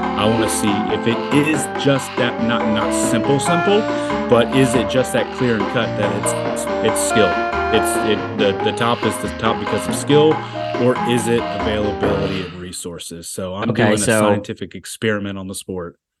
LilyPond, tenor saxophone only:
\new Staff \with { instrumentName = "Tenor saxophone" } { \time 4/4 \key ees \major \tempo 4 = 140 c'2~ c'8 r4. | r4 des'8 d'4 fes'4 r8 | f'8 d'4. r2 | r4 c'8 d'8 d'8 ees'4 d'8~ |
d'8 f'4 f'2 r8 | r1 | r1 | r1 | }